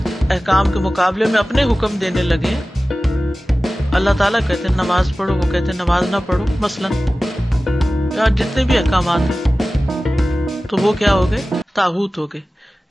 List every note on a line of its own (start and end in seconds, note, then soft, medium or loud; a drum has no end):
0.06 muted clean electric guitar stroke soft
0.06 muted fingered electric bass stroke soft
0.06 snare loud
0.06 closed hi-hat medium
0.21 0.33 C#2 medium
0.21 muted clean electric guitar stroke soft
0.21 kick medium
0.35 closed hi-hat medium
0.51 0.65 C2 medium
0.51 0.63 D#4 medium
0.51 0.64 F4 medium
0.51 0.64 B4 medium
0.65 0.90 C#2 loud
0.65 0.93 D#4 medium
0.65 0.93 F4 medium
0.65 0.93 B4 medium
0.65 kick loud
0.65 closed hi-hat medium
0.95 closed hi-hat medium
1.10 muted clean electric guitar stroke soft
1.10 muted fingered electric bass stroke soft
1.25 snare loud
1.25 closed hi-hat medium
1.40 muted clean electric guitar stroke soft
1.40 muted fingered electric bass stroke soft
1.55 1.80 G#1 medium
1.55 1.69 D#4 medium
1.55 1.69 F4 medium
1.55 1.70 B4 medium
1.55 kick medium
1.55 closed hi-hat medium
1.70 muted clean electric guitar stroke soft
1.70 kick loud
1.70 snare soft
1.86 snare soft
1.86 closed hi-hat medium
2.01 muted clean electric guitar stroke soft
2.01 snare soft
2.15 2.45 B1 medium
2.15 2.35 D#4 medium
2.15 2.31 F4 medium
2.15 2.30 B4 medium
2.15 closed hi-hat medium
2.30 muted clean electric guitar stroke soft
2.30 kick medium
2.44 2.58 C#2 medium
2.44 muted clean electric guitar stroke soft
2.44 snare loud
2.44 closed hi-hat medium
2.60 muted clean electric guitar stroke soft
2.75 2.88 C2 medium
2.75 closed hi-hat medium
2.91 3.03 D#4 medium
2.91 3.03 F4 medium
2.91 3.03 B4 medium
3.04 3.29 C#2 loud
3.04 3.15 D4 medium
3.04 3.16 E4 medium
3.04 3.17 A#4 medium
3.04 kick loud
3.04 closed hi-hat medium
3.15 3.32 D#4 medium
3.15 3.32 F4 medium
3.15 3.32 B4 medium
3.34 closed hi-hat medium
3.49 3.61 B1 medium
3.49 muted clean electric guitar stroke soft
3.49 kick medium
3.64 snare loud
3.64 closed hi-hat medium
3.80 3.91 C#2 medium
3.80 muted clean electric guitar stroke soft
3.93 4.14 D#4 medium
3.93 4.09 F4 medium
3.93 4.08 B4 medium
3.93 kick medium
3.93 closed hi-hat medium
4.09 4.21 G#1 medium
4.09 muted clean electric guitar stroke soft
4.09 kick loud
4.09 snare soft
4.24 muted fingered electric bass stroke soft
4.24 snare soft
4.24 closed hi-hat medium
4.39 4.51 C#2 medium
4.39 muted clean electric guitar stroke soft
4.39 snare soft
4.53 4.67 D#4 medium
4.53 4.67 F4 medium
4.53 4.67 B4 medium
4.53 closed hi-hat medium
4.68 4.80 B1 medium
4.68 muted clean electric guitar stroke soft
4.68 kick medium
4.68 snare soft
4.82 muted clean electric guitar stroke soft
4.82 muted fingered electric bass stroke soft
4.82 snare loud
4.82 closed hi-hat medium
4.98 5.10 C#2 medium
4.98 muted clean electric guitar stroke medium
4.98 kick medium
4.98 closed hi-hat medium
5.13 closed hi-hat medium
5.28 5.40 C2 medium
5.28 5.40 D#4 medium
5.28 5.41 F4 medium
5.28 5.41 B4 medium
5.41 5.67 C#2 loud
5.41 5.70 D#4 medium
5.41 5.70 F4 medium
5.41 5.70 B4 medium
5.41 kick medium
5.41 closed hi-hat medium
5.72 closed hi-hat medium
5.87 muted fingered electric bass stroke soft
5.87 muted clean electric guitar stroke soft
5.87 kick medium
6.01 snare loud
6.01 closed hi-hat medium
6.18 muted clean electric guitar stroke soft
6.18 muted fingered electric bass stroke soft
6.32 6.57 G#1 medium
6.32 6.53 D#4 medium
6.32 6.46 F4 medium
6.32 6.45 B4 medium
6.32 kick medium
6.32 closed hi-hat medium
6.47 muted clean electric guitar stroke soft
6.47 kick medium
6.47 snare soft
6.62 snare soft
6.62 closed hi-hat medium
6.77 muted clean electric guitar stroke soft
6.77 snare soft
6.77 closed hi-hat medium
6.91 7.17 B1 medium
6.91 7.05 D#4 medium
6.91 7.05 F4 medium
6.91 7.06 B4 loud
6.91 closed hi-hat medium
7.07 kick medium
7.22 muted clean electric guitar stroke soft
7.22 snare loud
7.22 closed hi-hat medium
7.37 7.52 A#1 medium
7.37 muted clean electric guitar stroke soft
7.52 7.65 B1 loud
7.52 kick medium
7.52 closed hi-hat medium
7.67 7.79 C2 medium
7.67 7.79 D#4 medium
7.67 7.79 F4 medium
7.67 7.79 B4 medium
7.80 8.06 C#2 loud
7.80 7.93 C#3 medium
7.80 8.08 D#4 medium
7.80 8.08 F4 medium
7.80 8.09 B4 medium
7.80 kick loud
7.80 closed hi-hat medium
8.10 8.22 B3 medium
8.10 8.23 D#4 medium
8.10 closed hi-hat medium
8.26 8.38 B1 loud
8.26 muted clean electric guitar stroke soft
8.26 kick loud
8.40 8.52 C#3 medium
8.40 snare loud
8.40 closed hi-hat medium
8.56 8.68 C#2 medium
8.56 muted clean electric guitar stroke soft
8.70 8.82 F3 medium
8.70 8.82 B3 medium
8.70 8.91 D#4 medium
8.70 8.82 D#4 loud
8.70 8.86 F4 medium
8.70 8.85 B4 medium
8.70 kick medium
8.70 closed hi-hat medium
8.85 8.97 G#1 medium
8.85 8.91 B3 soft
8.85 8.91 D#4 soft
8.85 muted clean electric guitar stroke medium
8.85 kick loud
8.85 snare soft
8.99 9.11 C#3 medium
8.99 muted fingered electric bass stroke soft
8.99 snare soft
8.99 closed hi-hat loud
9.14 9.28 C#2 medium
9.14 9.25 F3 medium
9.14 9.25 B3 medium
9.14 9.26 D#4 medium
9.14 muted clean electric guitar stroke soft
9.14 snare soft
9.29 9.43 D#4 medium
9.29 9.44 F4 loud
9.29 9.44 B4 loud
9.29 closed hi-hat medium
9.45 9.57 B1 medium
9.45 kick loud
9.59 9.65 B3 soft
9.59 9.65 D#4 soft
9.59 muted clean electric guitar stroke soft
9.59 snare loud
9.59 closed hi-hat medium
9.75 9.86 C#2 medium
9.75 9.85 C#3 medium
9.75 muted clean electric guitar stroke medium
9.75 kick medium
9.88 10.00 F3 medium
9.88 10.00 B3 medium
9.88 10.01 D#4 medium
9.88 closed hi-hat medium
10.05 10.19 C2 medium
10.05 10.18 D#4 medium
10.05 10.19 F4 medium
10.05 10.19 B4 medium
10.17 10.43 C#2 loud
10.17 10.30 C#3 medium
10.17 10.46 D#4 medium
10.17 10.46 F4 medium
10.17 10.47 B4 medium
10.17 kick loud
10.17 closed hi-hat medium
10.47 10.59 B3 medium
10.47 10.60 D#4 medium
10.47 closed hi-hat medium
10.64 muted fingered electric bass stroke soft
10.64 muted clean electric guitar stroke soft
10.77 10.89 C#3 medium
10.77 snare loud
10.77 closed hi-hat medium
10.93 muted clean electric guitar stroke soft
10.93 muted fingered electric bass stroke medium
11.06 11.32 G#1 medium
11.06 11.19 F3 medium
11.06 11.19 B3 medium
11.06 11.27 D#4 medium
11.06 11.19 D#4 medium
11.06 11.23 F4 loud
11.06 11.22 B4 medium
11.06 kick medium
11.06 closed hi-hat medium
11.22 11.28 B3 soft
11.22 11.28 D#4 soft
11.22 muted clean electric guitar stroke soft
11.22 kick loud
11.22 snare soft
11.37 11.49 C#3 medium
11.37 snare soft
11.37 closed hi-hat loud
11.52 11.62 F3 medium
11.52 11.62 B3 medium
11.52 11.62 D#4 medium
11.52 muted clean electric guitar stroke soft
11.52 snare soft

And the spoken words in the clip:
احکام کے مقابلے میں اپنے حکم دینے لگے اللہ تعالیٰ کہتے ہیں نماز پڑھو وہ کہتے ہیں نماز نہ پڑھو مثلاً یا جتنے بھی احکامات ہیں تو وہ کیا ہو گئے ہوگے ہو گئے